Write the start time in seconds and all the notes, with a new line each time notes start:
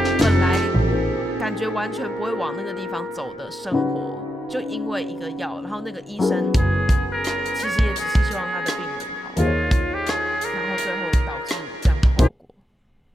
Already playing: F3 C4 D#4 G4 A4
0.04 snare
0.19 F1 A4, snare, closed hi-hat
0.53 snare, closed hi-hat
0.75 A1
0.89 A#2 A#3 D#4 G#4 C5
1.97 A#4
3.71 C#3 C#4 D#4 F#4 B4
6.19 F#3 C#4 E4 G#4
6.23 A#4
6.29 B3
6.54 F#1 G#4, kick, closed hi-hat
6.89 kick, cross-stick, closed hi-hat
7.12 A#4
7.24 cross-stick, closed hi-hat
7.46 closed hi-hat
7.59 closed hi-hat
7.64 C#5
7.79 kick
7.96 G#4, closed hi-hat
8.15 kick, closed hi-hat
8.31 G#4, closed hi-hat
8.66 cross-stick, closed hi-hat
9.00 closed hi-hat
9.36 D#2 D#3 D#4 F4 G#4, closed hi-hat
9.40 C5
9.47 C#5
9.71 kick, closed hi-hat
9.94 G4
10.07 G#4, cross-stick, closed hi-hat
10.41 A#4, closed hi-hat
10.78 closed hi-hat
11.13 kick, closed hi-hat
11.49 cross-stick, closed hi-hat
11.82 kick, cross-stick, closed hi-hat
12.03 kick
12.19 A#1 A#2 C3 G#3 A#3 D#4 F4 G#4 C5, kick, closed hi-hat